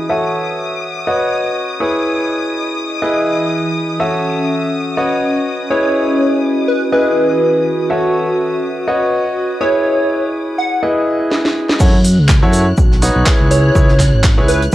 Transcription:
0.00 3.99 C#4 medium
0.00 5.70 F#4 medium
0.00 5.70 B4 medium
0.00 10.83 D#6 medium
0.10 1.04 F#4 medium
0.10 1.04 A4 medium
0.10 1.04 C#5 medium
0.10 1.04 E5 medium
1.07 1.78 F#4 medium
1.07 1.78 B4 medium
1.07 1.78 C#5 medium
1.07 1.78 D#5 medium
1.41 4.00 D#5 medium
1.80 3.00 E4 medium
1.80 3.00 G#4 medium
1.80 3.00 B4 medium
1.80 3.00 C#5 medium
3.02 4.00 E3 medium
3.02 3.97 E4 medium
3.02 3.97 G#4 medium
3.02 3.97 B4 medium
3.02 3.97 D#5 medium
4.00 10.83 C#4 medium
4.00 4.95 F#4 medium
4.00 4.95 A4 medium
4.00 4.95 C#5 medium
4.00 4.95 E5 medium
4.20 4.97 E5 medium
4.97 5.68 F#4 medium
4.97 5.68 B4 medium
4.97 5.68 C#5 medium
4.97 5.68 D#5 medium
5.20 7.90 D#5 medium
5.70 6.90 E4 medium
5.70 6.90 G#4 medium
5.70 6.90 B4 medium
5.70 6.90 C#5 medium
5.70 6.39 C#5 medium
5.83 10.83 F#4 medium
5.97 10.83 B4 medium
6.68 6.85 B4 medium
6.92 7.90 E3 medium
6.92 7.87 E4 medium
6.92 7.87 G#4 medium
6.92 7.87 B4 medium
6.92 7.30 B4 medium
6.92 7.87 D#5 medium
7.90 8.85 F#4 medium
7.90 8.85 A4 medium
7.90 8.85 C#5 medium
7.90 8.85 E5 medium
8.10 8.87 E5 medium
8.88 9.58 F#4 medium
8.88 9.58 B4 medium
8.88 9.58 C#5 medium
8.88 9.58 D#5 medium
9.11 10.83 D#5 medium
9.61 10.80 E4 medium
9.61 10.80 G#4 medium
9.61 10.80 B4 medium
9.61 10.80 C#5 medium
9.61 10.30 C#5 medium
10.58 10.83 F#5 medium
10.83 11.78 E4 medium
10.83 11.78 G#4 medium
10.83 11.78 B4 medium
10.83 11.78 D#5 medium
11.31 snare medium
11.45 snare medium
11.69 snare medium
11.80 12.20 F#2 loud
11.80 11.95 E4 medium
11.80 11.95 F#4 medium
11.80 11.95 A4 medium
11.80 11.95 C#5 loud
11.80 14.75 F#6 medium
11.80 kick loud
11.80 crash loud
11.80 shaker medium
12.04 open hi-hat loud
12.04 shaker medium
12.18 12.44 C#2 loud
12.29 kick loud
12.29 snare loud
12.29 clap loud
12.29 shaker medium
12.43 12.73 F#2 medium
12.43 12.64 E4 medium
12.43 12.64 F#4 medium
12.43 12.64 A4 medium
12.43 12.64 C#5 loud
12.53 open hi-hat medium
12.53 shaker medium
12.77 13.10 B1 medium
12.77 kick loud
12.77 shaker medium
12.91 snare medium
13.02 13.24 D#4 medium
13.02 13.24 F#4 medium
13.02 13.24 B4 medium
13.02 13.24 C#5 medium
13.02 open hi-hat loud
13.02 shaker medium
13.16 13.24 B1 loud
13.26 13.73 E4 medium
13.26 13.73 G#4 medium
13.26 13.73 B4 medium
13.26 13.73 C#5 medium
13.26 kick loud
13.26 snare loud
13.26 clap loud
13.26 shaker medium
13.40 13.71 C#2 medium
13.51 14.20 C#5 medium
13.51 open hi-hat medium
13.51 shaker medium
13.75 14.15 C#2 loud
13.75 13.90 E4 loud
13.75 13.90 G#4 medium
13.75 13.90 B4 medium
13.75 13.90 C#5 loud
13.75 kick loud
13.75 shaker medium
13.88 snare soft
13.99 kick medium
13.99 clap medium
13.99 open hi-hat loud
13.99 shaker medium
14.13 14.39 G#1 loud
14.24 kick loud
14.24 snare loud
14.24 clap loud
14.24 shaker medium
14.38 14.68 C#2 medium
14.38 14.59 E4 medium
14.38 14.59 G#4 medium
14.38 14.59 B4 medium
14.38 14.59 C#5 medium
14.48 14.66 B4 loud
14.48 open hi-hat medium
14.48 shaker medium
14.62 closed hi-hat soft

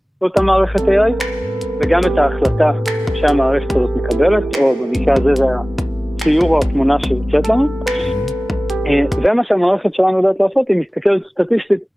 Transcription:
0.37 1.43 A1 loud
0.37 kick loud
0.37 closed hi-hat medium
0.78 2.02 G3 medium
0.78 2.02 B3 soft
0.78 2.03 C4 medium
0.78 0.92 A4 medium
0.78 closed hi-hat medium
1.12 1.19 A#4 medium
1.19 2.06 B4 loud
1.19 finger snap loud
1.19 closed hi-hat medium
1.41 1.64 A2 medium
1.61 1.82 A1 medium
1.61 closed hi-hat medium
1.83 2.43 A1 medium
1.83 kick medium
2.03 2.41 G3 soft
2.03 2.41 B3 soft
2.03 2.41 C4 medium
2.03 2.43 G4 loud
2.03 closed hi-hat medium
2.45 3.05 A2 loud
2.45 2.84 G4 medium
2.45 kick medium
2.45 closed hi-hat medium
2.86 3.29 A4 loud
2.86 finger snap loud
2.86 closed hi-hat medium
3.07 3.67 A1 loud
3.07 kick medium
3.28 3.68 G4 medium
3.28 closed hi-hat medium
3.70 4.50 A1 loud
3.70 4.13 G4 medium
3.70 kick loud
3.70 closed hi-hat medium
4.11 6.58 E4 medium
4.11 closed hi-hat medium
4.53 finger snap loud
4.53 closed hi-hat medium
4.95 5.15 A1 loud
4.95 6.16 G3 medium
4.95 6.16 B3 medium
4.95 6.17 C4 medium
4.95 closed hi-hat medium
5.16 5.76 A1 medium
5.16 kick medium
5.36 closed hi-hat medium
5.78 6.38 A1 loud
5.78 kick loud
5.78 closed hi-hat medium
6.19 finger snap loud
6.19 closed hi-hat medium
6.41 7.01 A1 loud
6.41 kick medium
6.62 6.99 G3 soft
6.62 7.00 B3 soft
6.62 7.00 C4 medium
6.62 kick medium
6.62 closed hi-hat medium
7.03 8.45 A1 loud
7.03 8.24 G3 medium
7.03 8.25 B3 soft
7.03 8.25 C4 medium
7.03 kick loud
7.03 closed hi-hat medium
7.44 7.87 A4 loud
7.44 closed hi-hat medium
7.86 8.72 B4 loud
7.86 finger snap loud
7.86 closed hi-hat medium
8.28 closed hi-hat medium
8.50 9.10 A1 medium
8.50 kick medium
8.70 9.10 G4 loud
8.70 closed hi-hat medium
9.12 9.26 A1 loud
9.12 9.26 G4 medium
9.12 kick medium
9.12 closed hi-hat medium

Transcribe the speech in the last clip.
לאותה מערכת AI, וגם את ההחלטה שהמערכת הזאת מקבלת, או במקרה הזה זה הציור או התמונה שיוצאת לנו. אה, ומה שהמערכת שלנו יודעת לעשות, היא מסתכלת סטטיסטית